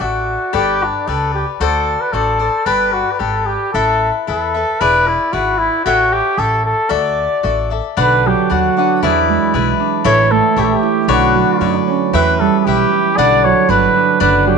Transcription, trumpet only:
0.03 0.55 F#4 medium
0.56 0.85 G4 medium
0.83 1.09 D4 medium
1.08 1.34 A4 medium
1.34 1.46 G4 medium
1.61 2.02 A4 medium
2.01 2.14 B4 medium
2.12 2.67 A4 medium
2.66 2.94 B4 medium
2.92 3.13 F#4 medium
3.12 3.21 B4 soft
3.19 3.47 A4 medium
3.46 3.73 G4 medium
3.73 4.11 A4 medium
4.28 4.82 A4 medium
4.80 5.09 B4 medium
5.07 5.34 E4 medium
5.33 5.60 F#4 medium
5.58 5.85 E4 medium
5.85 6.14 F#4 loud
6.13 6.40 G4 medium
6.38 6.64 A4 medium
6.65 6.92 A4 medium
6.90 7.71 D5 medium
8.00 8.28 B4 loud
8.27 8.54 G4 medium
8.52 9.02 F#4 medium
9.03 9.76 E4 medium
10.05 10.33 C#5 loud
10.31 10.60 A4 medium
10.58 10.63 G4 medium
10.58 10.74 A4 medium
10.72 11.09 G4 medium
11.11 11.84 F#4 medium
12.13 12.41 B4 medium
12.40 12.60 A4 medium
12.60 12.67 A4 medium
12.65 13.18 G4 medium
13.16 13.45 D5 loud
13.44 13.71 C#5 medium
13.69 14.20 B4 loud
14.22 14.45 B4 medium
14.47 14.58 G4 medium

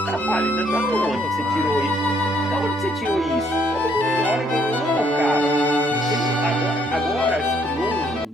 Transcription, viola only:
0.00 0.21 G4 medium
0.19 0.67 F#4 medium
0.67 0.75 F#4 medium
0.91 0.99 E4 medium
1.15 3.00 D4 medium
3.04 3.51 E4 medium
3.52 3.99 E4 medium
4.00 4.47 E4 medium
4.48 4.99 E4 medium
4.97 5.94 D4 medium
5.95 6.93 D4 medium
6.91 7.39 B3 medium
7.40 8.25 B3 medium

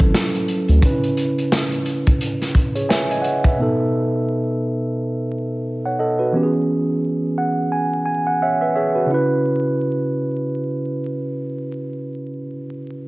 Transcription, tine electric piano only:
0.00 0.84 F#3 medium
0.00 0.83 C#4 medium
0.00 0.84 E4 medium
0.00 0.84 A4 medium
0.81 3.54 C#3 medium
0.81 3.54 C#4 medium
0.81 0.91 D#4 medium
0.86 2.53 B4 medium
0.91 3.58 E4 medium
2.75 2.89 G#4 medium
2.75 2.89 C#5 medium
2.89 3.09 B4 medium
2.89 3.09 E5 medium
2.89 3.09 G#5 medium
3.11 3.24 D#5 medium
3.11 3.24 G#5 medium
3.22 3.42 C#5 medium
3.22 3.42 F#5 medium
3.45 3.78 B4 medium
3.45 3.77 E5 medium
3.58 6.30 B2 medium
3.58 6.31 B3 medium
3.58 6.31 D#4 medium
3.62 5.29 A4 medium
5.85 5.99 C#5 medium
5.85 5.99 F#5 medium
5.99 6.19 A4 medium
5.99 6.19 D#5 medium
6.19 6.53 F#4 medium
6.19 6.52 B4 medium
6.33 9.05 E3 medium
6.33 9.06 B3 medium
6.33 9.07 C#4 medium
6.37 6.43 G4 medium
6.43 8.42 G#4 medium
7.38 7.70 F#5 medium
7.72 8.04 G#5 medium
8.06 8.25 G#5 medium
8.27 8.40 F#5 medium
8.42 8.61 C#5 medium
8.42 8.60 E5 medium
8.42 8.61 F#5 medium
8.61 8.75 B4 medium
8.61 8.74 E5 medium
8.75 8.95 G#4 medium
8.75 8.95 C#5 medium
8.75 9.07 E5 medium
8.95 9.28 F#4 medium
8.95 9.13 B4 medium
9.06 12.33 C#3 medium
9.06 12.36 C#4 medium
9.11 12.38 E4 medium
9.11 12.41 B4 medium

